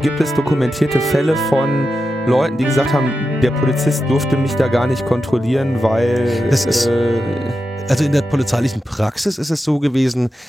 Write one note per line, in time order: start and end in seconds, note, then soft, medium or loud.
0.00 1.28 D3 medium
0.00 1.34 D3 soft
0.00 0.46 D3 medium
0.00 1.28 A3 soft
0.00 1.34 D4 soft
0.00 0.24 D4 medium
0.00 0.45 A4 medium
0.24 0.44 E4 medium
0.44 1.34 D3 medium
0.44 0.52 F#4 medium
0.44 1.34 A4 medium
0.66 0.74 A4 medium
0.89 1.11 G4 medium
1.10 1.31 F#4 medium
1.29 2.60 A2 medium
1.29 2.64 A2 medium
1.29 2.62 E3 medium
1.29 2.59 A3 soft
1.29 2.63 C4 soft
1.29 2.64 E4 soft
1.29 1.53 E4 medium
1.29 1.37 D5 medium
1.36 2.41 C5 medium
1.54 2.39 E4 medium
2.60 3.48 D3 medium
2.60 3.51 D3 medium
2.60 2.95 G3 medium
2.60 3.48 A3 soft
2.60 3.48 D4 soft
2.60 2.87 D4 loud
2.60 3.54 G4 soft
2.60 3.04 D5 medium
2.85 3.08 E4 medium
3.06 3.54 G3 medium
3.06 3.29 D4 medium
3.06 3.51 D5 medium
3.29 3.51 A3 medium
3.49 4.01 D3 soft
3.49 4.01 D3 medium
3.49 4.01 F#3 medium
3.49 4.00 A3 soft
3.49 3.74 B3 medium
3.49 3.96 D4 soft
3.49 4.01 F#4 soft
3.49 3.98 D5 medium
3.75 3.98 A3 medium
3.97 5.28 G2 medium
3.97 5.53 G2 soft
3.97 4.48 G3 medium
3.97 4.51 C4 medium
3.97 4.45 D4 soft
3.97 4.04 D#5 medium
4.03 4.47 D5 medium
4.47 4.60 G3 medium
4.47 5.27 B3 medium
4.47 5.74 D4 soft
4.47 5.25 D5 medium
4.74 4.85 F#3 medium
4.99 5.11 G3 medium
5.27 5.53 A3 medium
5.52 8.76 G2 medium
5.52 8.76 G2 soft
5.52 8.76 G3 medium
5.52 8.76 B3 medium
5.52 5.58 D#5 medium
5.57 8.76 D5 medium
5.62 8.76 G3 soft
5.68 8.76 B3 soft
5.75 8.76 D4 soft
5.82 8.76 B4 soft